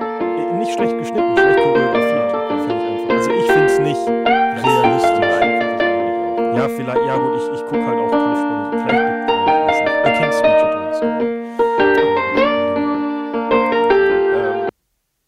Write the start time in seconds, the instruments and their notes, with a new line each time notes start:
Already playing: steel-string acoustic guitar G2 A#3, resonator guitar played with a steel bar D5
0.01 steel-string acoustic guitar A4
0.20 steel-string acoustic guitar G3 F4
0.78 steel-string acoustic guitar D3 A#3
1.18 steel-string acoustic guitar F4
1.36 steel-string acoustic guitar G3, resonator guitar played with a steel bar G4
1.57 resonator guitar played with a steel bar A#4
1.75 steel-string acoustic guitar A#3, resonator guitar played with a steel bar C5
1.92 steel-string acoustic guitar G2 A#3, resonator guitar played with a steel bar D5
2.33 steel-string acoustic guitar A4
2.50 steel-string acoustic guitar G3 D4
2.70 steel-string acoustic guitar F4
3.09 steel-string acoustic guitar D3 A#3, resonator guitar played with a steel bar C5
3.30 resonator guitar played with a steel bar A#4
3.49 steel-string acoustic guitar F4, resonator guitar played with a steel bar G4
3.67 steel-string acoustic guitar G3
4.07 steel-string acoustic guitar A#3
4.25 steel-string acoustic guitar G2 A#3, resonator guitar played with a steel bar G5
4.64 steel-string acoustic guitar A4, resonator guitar played with a steel bar A#5
4.84 steel-string acoustic guitar G3 F4, resonator guitar played with a steel bar G5
5.03 resonator guitar played with a steel bar F5
5.22 resonator guitar played with a steel bar D5
5.41 steel-string acoustic guitar D3 A#3, resonator guitar played with a steel bar F5
5.61 resonator guitar played with a steel bar D5
5.80 steel-string acoustic guitar F4, resonator guitar played with a steel bar D5
6.00 steel-string acoustic guitar G3
6.37 steel-string acoustic guitar A#3
6.56 steel-string acoustic guitar C3 A#3
6.96 steel-string acoustic guitar A#4
7.14 steel-string acoustic guitar G3 D4
7.73 steel-string acoustic guitar G2 A#3
8.12 steel-string acoustic guitar D4
8.32 steel-string acoustic guitar G3
8.72 steel-string acoustic guitar A#3
8.89 steel-string acoustic guitar C3 A#3, resonator guitar played with a steel bar G5
9.28 steel-string acoustic guitar A#4, resonator guitar played with a steel bar A#5
9.46 steel-string acoustic guitar G3 D#4, resonator guitar played with a steel bar G5
9.69 resonator guitar played with a steel bar F5
9.86 resonator guitar played with a steel bar D5
10.04 steel-string acoustic guitar G2 A#3, resonator guitar played with a steel bar F5
10.23 resonator guitar played with a steel bar D5
10.43 steel-string acoustic guitar D#4, resonator guitar played with a steel bar D#5
10.62 steel-string acoustic guitar G3
11.02 steel-string acoustic guitar A#3
11.20 steel-string acoustic guitar C3 A#3
11.59 steel-string acoustic guitar A#4
11.78 steel-string acoustic guitar G3 D4, resonator guitar played with a steel bar G4
11.98 resonator guitar played with a steel bar A#4
12.17 resonator guitar played with a steel bar C5
12.35 steel-string acoustic guitar G2 A#3, resonator guitar played with a steel bar D5
12.76 steel-string acoustic guitar D4
12.94 steel-string acoustic guitar G3
13.33 steel-string acoustic guitar A#3
13.51 steel-string acoustic guitar G2 A#3, resonator guitar played with a steel bar C5
13.72 resonator guitar played with a steel bar A#4
13.90 resonator guitar played with a steel bar G4, steel-string acoustic guitar A4
14.09 steel-string acoustic guitar G3 F4